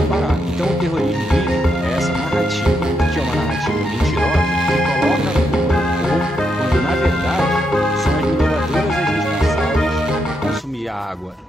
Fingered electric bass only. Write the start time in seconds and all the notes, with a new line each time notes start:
Already playing: D#2
0.30 F2
0.97 G#2
1.31 F2
1.65 F2
2.32 G#2
2.66 F2
3.00 D#2
3.67 G#2
4.01 D#2
4.35 F2
5.02 G#2
5.36 D#2
5.53 F2
5.70 F2
6.39 G#2
6.72 F2
7.05 F2
7.73 G#2
8.06 F2
8.40 D#2
9.08 G#2
9.41 D#2
9.75 D#2
10.42 G#2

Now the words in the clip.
o Pará. Então o terrorismo hídrico é essa narrativa, que é uma narrativa mentirosa, que coloca a culpa no povo, quando na verdade são as mineradoras as responsáveis por consumir a água